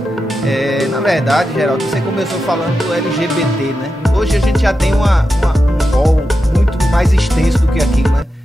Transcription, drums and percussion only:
0.18 cross-stick soft
0.30 open hi-hat loud
0.43 mid tom medium
0.80 open hi-hat loud
1.05 cross-stick soft
1.18 mid tom medium
1.30 open hi-hat loud
1.80 open hi-hat loud
1.93 cross-stick medium
1.93 mid tom medium
2.30 open hi-hat loud
2.68 mid tom medium
2.80 cross-stick medium
2.80 open hi-hat loud
3.30 open hi-hat loud
3.43 mid tom medium
4.05 kick loud
4.05 cross-stick medium
4.05 shaker medium
4.30 mid tom medium
4.30 open hi-hat loud
4.30 shaker medium
4.43 shaker soft
4.55 kick loud
4.55 cross-stick medium
4.55 shaker medium
4.80 mid tom loud
4.80 open hi-hat loud
4.80 shaker medium
4.93 cross-stick medium
4.93 shaker soft
5.05 kick loud
5.05 shaker medium
5.30 open hi-hat loud
5.30 shaker loud
5.43 cross-stick medium
5.43 mid tom medium
5.43 shaker soft
5.55 kick loud
5.55 shaker soft
5.80 cross-stick medium
5.80 open hi-hat loud
5.80 shaker medium
5.92 shaker soft
6.05 kick loud
6.05 shaker medium
6.30 cross-stick medium
6.30 open hi-hat loud
6.30 shaker medium
6.44 shaker soft
6.55 kick loud
6.55 shaker medium
6.68 cross-stick soft
6.80 mid tom medium
6.80 open hi-hat loud
6.80 shaker medium
6.93 shaker soft
7.05 kick loud
7.05 shaker medium
7.18 cross-stick medium
7.30 open hi-hat loud
7.30 shaker medium
7.44 shaker soft
7.55 kick loud
7.55 cross-stick soft
7.55 shaker medium
7.80 open hi-hat loud
7.80 shaker loud
7.93 shaker soft
8.05 kick loud
8.05 cross-stick medium
8.05 shaker medium

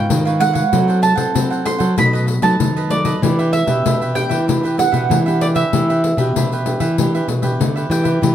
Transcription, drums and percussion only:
0.10 pandeiro medium
0.27 pandeiro soft
0.41 pandeiro medium
0.55 pandeiro medium
0.73 pandeiro medium
0.90 pandeiro soft
1.03 pandeiro medium
1.17 pandeiro medium
1.35 pandeiro medium
1.52 pandeiro soft
1.66 pandeiro medium
1.80 pandeiro medium
1.98 pandeiro medium
2.15 pandeiro soft
2.28 pandeiro medium
2.42 pandeiro medium
2.60 pandeiro medium
2.77 pandeiro soft
2.90 pandeiro medium
3.05 pandeiro medium
3.23 pandeiro medium
3.39 pandeiro soft
3.53 pandeiro medium
3.67 pandeiro medium
3.86 pandeiro medium
4.02 pandeiro soft
4.16 pandeiro medium
4.31 pandeiro medium
4.49 pandeiro medium
4.65 pandeiro soft
4.79 pandeiro medium
4.94 pandeiro medium
5.11 pandeiro medium
5.28 pandeiro soft
5.41 pandeiro medium
5.56 pandeiro medium
5.73 pandeiro medium
5.90 pandeiro soft
6.04 pandeiro medium
6.18 pandeiro medium
6.36 pandeiro medium
6.53 pandeiro soft
6.66 pandeiro medium
6.80 pandeiro medium
6.98 pandeiro medium
7.15 pandeiro soft
7.29 pandeiro medium
7.43 pandeiro medium
7.61 pandeiro medium
7.77 pandeiro soft
7.91 pandeiro medium
8.05 pandeiro medium
8.23 pandeiro medium

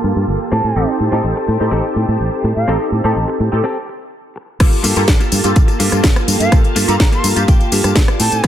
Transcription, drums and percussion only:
4.60 kick loud
4.60 cross-stick medium
4.60 closed hi-hat medium
4.60 crash loud
4.60 tambourine soft
4.73 closed hi-hat soft
4.73 tambourine soft
4.84 open hi-hat loud
4.84 tambourine medium
4.96 closed hi-hat medium
4.96 tambourine soft
5.08 kick loud
5.08 snare loud
5.08 closed hi-hat medium
5.08 tambourine soft
5.20 closed hi-hat soft
5.20 tambourine soft
5.32 open hi-hat loud
5.32 tambourine medium
5.44 closed hi-hat medium
5.44 tambourine soft
5.56 kick loud
5.56 closed hi-hat medium
5.56 tambourine soft
5.68 closed hi-hat soft
5.68 tambourine soft
5.80 open hi-hat loud
5.80 tambourine medium
5.92 cross-stick medium
5.92 closed hi-hat medium
5.92 tambourine soft
6.04 kick loud
6.04 snare loud
6.04 closed hi-hat medium
6.04 tambourine soft
6.16 cross-stick medium
6.16 closed hi-hat soft
6.16 tambourine soft
6.28 open hi-hat loud
6.28 tambourine medium
6.40 closed hi-hat medium
6.40 tambourine soft
6.52 kick loud
6.52 cross-stick medium
6.52 closed hi-hat medium
6.52 tambourine soft
6.64 closed hi-hat soft
6.64 tambourine soft
6.76 open hi-hat loud
6.76 tambourine medium
6.88 closed hi-hat medium
6.88 tambourine soft
7.00 kick loud
7.00 snare loud
7.00 closed hi-hat medium
7.00 tambourine soft
7.12 closed hi-hat soft
7.12 tambourine soft
7.24 open hi-hat loud
7.24 tambourine medium
7.36 closed hi-hat medium
7.36 tambourine soft
7.48 kick loud
7.48 closed hi-hat medium
7.48 tambourine soft
7.61 closed hi-hat soft
7.61 tambourine soft
7.72 open hi-hat loud
7.72 tambourine medium
7.84 cross-stick medium
7.84 closed hi-hat medium
7.84 tambourine soft
7.96 kick loud
7.96 snare loud
7.96 closed hi-hat medium
7.96 tambourine soft
8.08 cross-stick medium
8.08 closed hi-hat soft
8.08 tambourine soft
8.20 open hi-hat loud
8.20 tambourine medium
8.32 closed hi-hat medium
8.32 tambourine soft
8.44 cross-stick medium
8.44 closed hi-hat medium
8.44 tambourine soft

